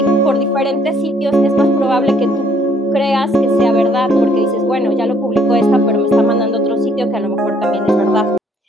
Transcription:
fm electric piano
0.06 G#3 C#4 F4 C#5
1.32 G#3 C#4 F4 C#5
1.57 G#3 C#4 E4 C#5
1.64 F4
2.08 G#3 C#4 F4 C#5
3.34 G#3 C#4 F4 C#5
3.59 G#3 C#4 F4 C#5
4.09 G#3 C#4 E4 C5
4.16 F4
5.36 G#3 C#4 F4 C#5
5.61 G#3 C#4 F4 G#4
6.11 G#3 C#4 F4 C#5
7.38 D#5 G#5
7.63 C5 F5
7.88 G#3 D#4 F#4 C5

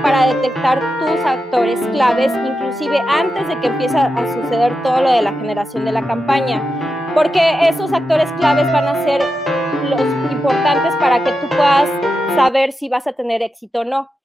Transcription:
grand piano
0.05 D3 D5
0.30 C5
0.56 E3
0.81 A#4
1.07 F3 A4
1.56 G3 F4
1.82 A3
2.08 A#3 E4
2.34 G4
2.61 G3
2.86 A#4
3.12 F3 A4
3.38 E3
3.64 D3 G4
3.90 C3
4.17 F3 A4
4.43 D3
4.69 E3
4.96 F3
5.22 D3
5.76 C3
6.02 A#2
6.28 C3 G4
6.54 D3
6.81 E3
7.08 F3
7.35 E3
7.62 D3
7.88 C3
8.15 E3
8.42 C3 F5
8.68 E5
8.94 F3
9.20 D5
9.46 E3 C5
9.73 D3
9.98 C3 A4
10.24 D3
10.50 E3 G4
10.75 A#4
11.00 F3
11.25 C#5
11.51 E3 C5
11.76 F3
12.02 G3 A#4
12.28 F3

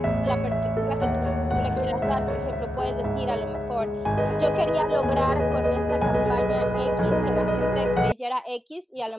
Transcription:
grand piano
0.04 A1 E5
0.27 C#5
0.51 E5
0.77 A4
1.01 D#2 F#5
1.25 C#5
1.51 G#1 F#5
1.76 C5
2.02 C#2 E5
2.28 C#5
2.53 E5
2.78 G#4
3.04 G#2 E5
3.29 C#5
3.55 E5
3.80 G#4
4.05 G#1 G#5
4.18 B4 D#5
4.30 G#4
4.42 B4 D#5
4.55 D#5
4.67 B4 D#5
4.79 G#4
4.91 B4 D#5
5.03 D#2 G#5
5.15 B4 D#5
5.27 G#4
5.39 B4 D#5
5.52 D#5
5.64 B4 D#5
5.76 G#4
5.89 B4 D#5
6.01 B1 G#5
6.14 B4 D#5
6.25 G#4
6.37 B4 D#5
6.49 D#5
6.61 B4 D#5
6.74 G#4
6.86 B4 D#5
6.99 B1 G#5
7.11 D#4 B4 D#5
7.24 G#4
7.36 B4 D#5
7.48 D#5
7.60 B4 D#5
7.72 G#4
7.84 B4 D#5
7.96 B1 F#5

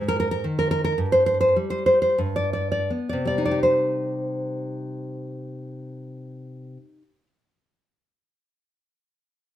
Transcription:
nylon-string guitar
Already playing: G#2
0.08 A#4
0.20 A#4
0.31 A#4
0.44 D#3
0.59 A#4
0.71 A#4
0.84 A#4
0.98 G2
1.12 C5
1.26 C5
1.41 C5
1.56 G3
1.70 C5
1.86 C5
2.02 C5
2.18 G2
2.36 D5
2.53 D5
2.72 D5
2.90 B3
3.09 C3 D5
3.25 G3 D5
3.38 D#4
3.46 D5
3.51 G4
3.63 C5

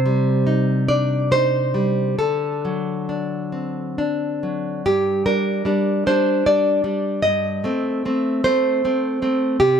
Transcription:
nylon-string guitar
Already playing: C3 C5
0.06 G3
0.47 D#4
0.88 D4 D5
1.31 D#4 C5
1.74 G3
2.19 D3 A4
2.65 F#3
3.09 D4
3.52 C4
3.98 D4
4.43 F#3
4.86 G2 G4
5.26 G3 D4 A#4
5.65 G3 D4
6.06 G3 D4 C5
6.46 G3 D4 D5
6.84 G3 D4
7.22 G2 D#5
7.64 A3 C4
8.05 A3 C4
8.44 A3 C4 C5
8.85 A3 C4
9.22 A3 C4
9.60 C3 G4

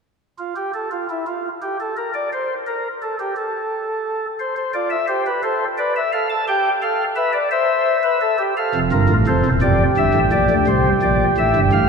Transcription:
pipe organ
0.38 F4
0.56 G4
0.74 A4
0.91 F4
1.10 E4
1.27 F4
1.62 G4
1.80 A4
1.97 A#4
2.14 D5
2.33 C5
2.67 A#4
3.02 A4
3.20 G4
3.36 A4
4.40 C5
4.56 C5
4.74 F4 D5
4.90 E5
5.08 G4 C5
5.26 B4
5.43 A4 C5
5.78 B4 D5
5.96 E5
6.13 A4 F5
6.30 A5
6.48 G4 G5
6.82 A4 F5
7.16 B4 E5
7.33 D5
7.51 C5 E5
8.03 B4
8.21 A4
8.38 G4
8.57 A4 F5
8.74 F1 F2
8.92 G1 G2 F4 A#4
9.09 A1 A2
9.27 F1 F2 A4 C5
9.45 E1 E2
9.62 F1 F2 G4 D5
9.97 G1 G2 E5
10.14 A1 A2
10.32 A#1 A#2 D5
10.50 D2 D3
10.67 C2 C3 C5
11.02 A#1 A#2 D5
11.38 A1 A2 E5
11.56 G1 G2
11.73 A1 A2 F5

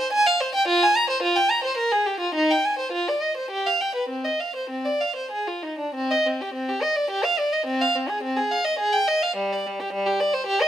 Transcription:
violin
0.00 C5
0.12 G#5
0.26 F5
0.41 C5
0.55 G5
0.67 F4
0.82 G#5
0.96 A#5
1.10 C5
1.22 F4
1.36 G5
1.50 A#5
1.64 C5
1.77 A#4
1.92 G#4
2.06 G4
2.20 F4
2.35 D#4
2.51 G5
2.65 G#5
2.79 C5
2.92 F4
3.08 D5
3.22 D#5
3.37 C5
3.50 G4
3.66 F5
3.81 G5
3.95 B4
4.09 C4
4.25 D#5
4.40 F5
4.56 C5
4.70 C4
4.85 D5
5.01 F5
5.16 C5
5.31 G#4
5.47 F4
5.62 D#4
5.79 D4
5.95 C4
6.11 D#5
6.26 C4
6.41 G4
6.54 C4
6.69 G4
6.82 D#5
6.95 D5
7.10 G4
7.24 F5
7.39 D5
7.52 D#5
7.66 C4
7.81 F5
7.95 C4
8.09 G#4
8.23 C4
8.36 G#4
8.51 F5
8.65 D#5
8.79 G#4
8.93 G5
9.08 D#5
9.22 F5
9.36 G3
9.52 D5
9.66 G3
9.80 G4
9.93 G3
10.06 G4
10.20 D5
10.34 C5
10.47 G4
10.61 D#5

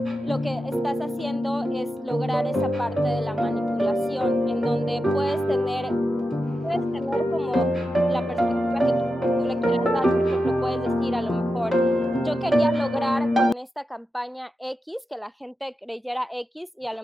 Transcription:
felt piano
Already playing: A#2 C5
0.28 D3
0.72 C4 F4 A#4
1.19 A#3
1.65 C4 F4
2.09 D3 A#4
2.33 D5
2.54 G2 C5
2.96 D3 D5
3.38 A#3 F4 F5
3.80 G3 D5
4.21 A#3 F4 C5
4.63 D3 A#4
5.04 G2 G4
5.48 G3
5.89 A#3 F4
6.32 D3
6.73 A#3 F4
7.12 G3 A#4
7.53 F2 C5
7.95 F3 D5
8.38 A#3 F4 F5
8.80 C3 D5
9.22 A#3 F4 C5
9.63 F3 A#4
9.86 A4
10.04 F2 G4
10.45 C3
10.86 A#3 F4
11.29 F3
11.71 A#3 F4 C5
12.15 C3
12.52 A#2 D5
12.95 A#3
13.36 A#3 F4 G5

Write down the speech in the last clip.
lo que estás haciendo es lograr esa parte de la manipulación, en donde puedes tener, puedes tener como la perspectiva que tú, tú le quieras dar. Por ejemplo, puedes decir a lo mejor, yo quería lograr con esta campaña X, que la gente creyera X y a lo